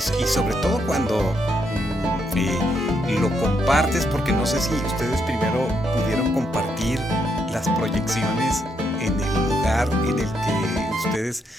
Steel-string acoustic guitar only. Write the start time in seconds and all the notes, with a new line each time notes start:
0.07 G2
0.35 D3 G3 B3 G4
0.63 F2
0.92 G2
1.20 A2
1.47 E3 A3 C4 E4
1.76 E2
2.04 E3 A3 C4 E4
2.32 F2
2.60 F3 A3 C4 F4
2.89 E2
3.17 F2
3.44 G2
3.72 D3 G3 B3 G4
3.86 B3 G4
4.00 D3
4.28 D3 G3 B3 G4
4.42 B3 G4
4.56 A2
4.84 E3 A3 C4 E4
5.13 E2
5.41 E3 A3 C4 E4
5.69 A2
5.97 E3 A3 C4 E4
6.12 C4 E4
6.26 E2
6.53 E3 A3 C4 E4
6.82 A2
7.09 E3 A3 C4 E4
7.38 E2
7.65 E3 A3 C4 E4
7.94 A2
8.22 E3 A3 C4 E4
8.51 E2
8.78 E3 A3 C4 E4
9.07 G2
9.35 D3 G3 B3 G4
9.63 D3
9.91 D3 G3 B3 G4
10.20 A2
10.48 E3 A3 C4 E4
10.77 E2
11.04 E3 A3 C4 E4